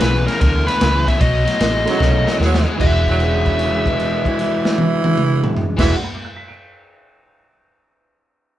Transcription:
0.00 B1 E2 C#3 B4, snare, ride
0.27 E2 C#3 A#4, snare, ride
0.40 D2 E2 D3 A#4, kick, snare, ride
0.66 E2 D3 B4, snare, ride
0.80 C#2 E2 C#3, snare, ride
1.06 E2 C#3 E5, kick, snare, ride
1.19 B1 B2 F#3 D#5, kick, snare, ride
1.45 B2 F#3, snare, ride
1.58 A1 B2 G#3, snare, ride
1.85 B2 F#3 G#3 A3 C#4 D#4 G#4, snare, ride
1.90 F#3
1.98 B1 B2 A3, kick, snare
2.04 C#3
2.24 B2 A3, snare
2.31 F#3
2.38 D#2 B2 G#3, snare
2.45 F#3
2.54 snare
2.65 B2 G#3
2.77 E1 E2 E3 G#3 D4 E4 F#4 G#4, kick, crash
2.81 F#4 E5
3.06 F#3, kick, crash
3.20 C#3 B4, crash
3.27 D5
3.35 F#5
3.44 B5, kick, crash
3.54 D6
3.59 crash
3.65 F#6
3.76 B6
3.86 B2 D7, kick, crash
3.99 crash
4.25 E3, kick, crash
4.39 E3, crash
4.65 snare
4.78 high tom
5.04 high tom
5.17 mid tom
5.44 mid tom
5.57 floor tom
5.77 E1 E2 E3 G#3 D4 F#4 B4 E5, kick, snare, crash
5.81 G#4
5.86 D5
5.95 F#5
6.04 B5
6.14 D6
6.25 F#6
6.37 B6
6.48 D7

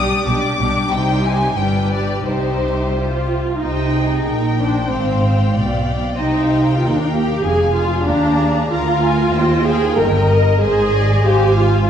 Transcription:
Already playing: G3 D4 G4 D5 D#6
0.26 B1 B2 G3 D4 G4 D5 D6
0.58 B1 B2 G3 D4 G4 D5
0.91 C2 C3 G3 D#4 G4 C5 G5
1.24 G#5
1.58 G1 G2 G3 D4 G4 B4 G5
1.92 D5
2.25 C2 C3 G3 D#4 G4 C5
2.94 F4
3.62 C2 C3 D#4 C5 D#5 G5
3.95 G#4
4.27 A#1 A#2 A#4 G5
4.60 D4 C5
4.91 G#1 G#2 C4 F5
5.54 B1 B2 D5
5.85 D5
6.17 C2 C3 D#4 C5 D#5 G5
6.48 F5
6.78 D#2 F4 A#4
6.87 D#4
6.96 D4
7.05 D#4
7.14 G4
7.44 F1 F2 G#4 G#5
7.75 F4
8.05 D#2 D4 G4 A#5
8.37 G#4
8.70 D2 F4 A#4 F5 A#5
9.02 G#5
9.33 D#2 C5 D#5 G5
9.66 G#4 F5
9.96 G1 G2 A#4 D#5 G5
10.29 D#5
10.60 G#1 G#2 G#4 C5 D#5 G#5
10.95 D5
11.24 G#1 G#2 G4 C5 F5 G#5
11.57 F4

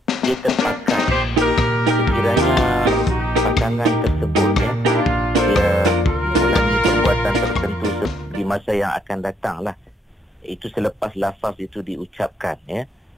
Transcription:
0.08 snare
0.23 snare
0.48 snare
0.59 A#3 D4, snare
0.88 C4 D#4, snare
0.99 snare
1.08 A#1 G4 C5, kick, crash
1.36 A#3 D#4 G4 A#4, closed hi-hat
1.58 A#2, kick, cross-stick
1.86 A#3 D#4 G4 A#4, closed hi-hat
2.07 G2 D#4 G4, kick
2.36 D#2 A#3 D4 D#4 F4 G4 A#4, closed hi-hat
2.57 G1 D#4 G4, kick, cross-stick
2.85 A1 A#3 C4 D#4 G4 A#4, cross-stick, open hi-hat
3.07 A#1 D#4 G4, kick, hi-hat pedal
3.35 A#3 D#4 G4 A#4, closed hi-hat
3.57 A#2, kick, cross-stick
3.85 A#3 D#4 G4 A#4, closed hi-hat
4.07 D#2, kick
4.35 G2 A#3 D#4 G4 A#4, closed hi-hat
4.56 A#2 A#3 D4, kick, cross-stick
4.85 A#3 D4 D#4 F4 G4 A#4, closed hi-hat
5.06 A#1, kick
5.35 A#3 D4 F4 A4 A#4 C5, closed hi-hat, tambourine
5.56 F2, kick, cross-stick
5.85 A#3 D4 F4 A#4, closed hi-hat, tambourine
6.06 D2 F4 A#4, kick
6.34 C2 A#3 D4 F4 A#4, closed hi-hat, tambourine
6.55 A#1 D4 F4, kick, cross-stick
6.84 A1 A#3 D4 F4 A#4, closed hi-hat, tambourine
7.05 A#1, kick
7.34 A#3 D4 F4 A#4, closed hi-hat, tambourine
7.45 cross-stick
7.55 F2, kick, cross-stick
7.84 A#3 D4 F4 A#4, closed hi-hat, tambourine
8.05 D2, kick, snare
8.33 A#3 D4 F4 A#4, tambourine
8.55 C2, kick, mid tom
8.72 floor tom
8.83 A1 A#3 D4 F4 A#4, tambourine
8.89 snare

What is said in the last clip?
dia terpakai. Sekiranya pasangan tersebut ya dia mengulangi perbuatan tertentu di masa yang akan datang lah itu selepas lafaz itu diucapkan ya.